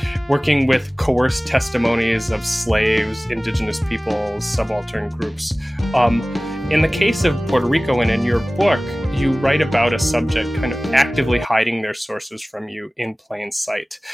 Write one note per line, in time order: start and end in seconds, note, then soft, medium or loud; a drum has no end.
0.00 0.40 D2 medium
0.00 kick medium
0.00 shaker soft
0.04 0.56 F4 medium
0.15 kick medium
0.15 shaker medium
0.31 shaker soft
0.43 0.96 G1 medium
0.43 shaker soft
0.60 shaker soft
0.72 snare loud
0.72 shaker medium
0.88 shaker soft
1.00 2.09 D#2 medium
1.00 kick medium
1.17 shaker soft
1.28 1.58 A#4 medium
1.28 kick loud
1.28 shaker medium
1.45 snare soft
1.45 shaker medium
1.57 2.14 G4 medium
1.57 kick medium
1.74 shaker medium
1.85 snare loud
1.85 shaker medium
2.01 shaker soft
2.12 2.65 A#1 medium
2.12 2.28 F4 medium
2.28 2.67 F4 medium
2.28 kick medium
2.28 shaker soft
2.41 shaker medium
2.56 shaker soft
2.68 3.22 D#2 loud
2.68 kick medium
2.68 shaker soft
2.78 3.31 A4 medium
2.85 shaker soft
2.97 snare loud
2.97 shaker medium
3.13 shaker soft
3.25 3.51 A#1 medium
3.36 3.85 A#4 medium
3.42 shaker soft
3.54 4.34 D#2 medium
3.54 kick loud
3.54 shaker medium
3.70 snare soft
3.70 shaker medium
3.82 4.39 G4 medium
3.82 kick medium
3.98 shaker soft
4.10 snare loud
4.10 shaker medium
4.26 shaker soft
4.38 4.90 A#1 medium
4.38 4.57 G4 medium
4.38 shaker soft
4.54 5.11 F4 medium
4.54 kick medium
4.54 shaker soft
4.67 shaker medium
4.82 shaker soft
4.95 5.47 D#2 medium
5.11 shaker soft
5.22 snare loud
5.22 shaker medium
5.38 shaker soft
5.51 5.77 D2 medium
5.51 kick medium
5.51 shaker soft
5.67 shaker soft
5.79 6.60 G1 medium
5.79 8.04 G2 medium
5.79 6.07 A#4 loud
5.79 kick medium
5.79 shaker medium
5.95 6.07 D5 medium
5.95 snare soft
5.95 shaker medium
6.07 6.63 D4 medium
6.07 6.34 A#4 medium
6.07 kick medium
6.22 6.35 C5 medium
6.22 shaker medium
6.35 8.61 A#3 medium
6.35 6.81 G4 medium
6.35 6.51 A#4 medium
6.35 snare loud
6.35 shaker medium
6.51 shaker soft
6.63 7.16 D2 medium
6.63 7.47 D4 medium
6.79 7.36 F4 medium
6.79 6.92 C5 medium
6.79 kick medium
6.79 shaker soft
6.92 9.16 F3 medium
6.92 shaker medium
7.08 shaker soft
7.20 7.73 G1 loud
7.20 7.76 G4 medium
7.20 7.47 D5 medium
7.20 kick medium
7.20 shaker soft
7.37 shaker soft
7.48 8.32 D4 medium
7.48 7.63 A#4 medium
7.48 snare loud
7.48 shaker medium
7.64 shaker soft
7.75 8.06 D2 medium
7.75 9.44 G4 medium
7.75 7.91 A#4 medium
7.93 shaker soft
8.05 8.88 G1 medium
8.05 10.08 G2 medium
8.05 8.32 D5 medium
8.05 kick medium
8.05 shaker medium
8.19 8.31 D5 medium
8.19 snare soft
8.19 shaker medium
8.33 8.88 D4 medium
8.33 8.47 D5 medium
8.33 kick medium
8.47 8.59 C5 medium
8.47 shaker soft
8.59 10.85 A#3 medium
8.59 8.75 A#4 medium
8.59 9.07 A#4 medium
8.59 snare loud
8.59 shaker medium
8.76 shaker soft
8.88 9.41 D2 medium
8.88 9.71 D4 medium
9.03 9.62 G4 medium
9.03 9.16 C5 medium
9.03 kick medium
9.03 shaker soft
9.16 10.31 F3 medium
9.16 kick medium
9.16 shaker medium
9.32 shaker soft
9.44 9.97 G1 medium
9.44 11.45 G4 medium
9.44 9.71 D5 medium
9.44 shaker soft
9.61 shaker soft
9.71 10.07 D4 medium
9.71 9.87 A#4 medium
9.71 snare medium
9.71 shaker medium
9.88 shaker soft
9.99 11.10 D#2 medium
9.99 10.27 D#3 medium
9.99 10.15 A#4 medium
9.99 kick medium
10.17 shaker soft
10.28 11.45 D#3 medium
10.28 10.59 A#4 loud
10.28 kick loud
10.28 shaker medium
10.44 10.57 D5 medium
10.44 snare soft
10.44 shaker medium
10.57 11.12 D#4 medium
10.57 11.12 G4 loud
10.57 kick medium
10.71 10.84 C5 medium
10.71 shaker medium
10.84 11.45 A#3 medium
10.84 11.00 A#4 medium
10.84 snare loud
10.84 shaker medium
11.01 shaker soft
11.13 11.45 A#1 medium
11.13 11.45 D#4 medium
11.13 11.20 F4 medium
11.27 11.45 G4 medium
11.27 11.41 C5 medium
11.27 kick medium
11.27 shaker soft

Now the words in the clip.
working with coerced testimonies of slaves, indigenous peoples, subaltern groups. Um, in the case of Puerto Rico and in your book, you write about a subject kind of actively hiding their sources from you in plain sight.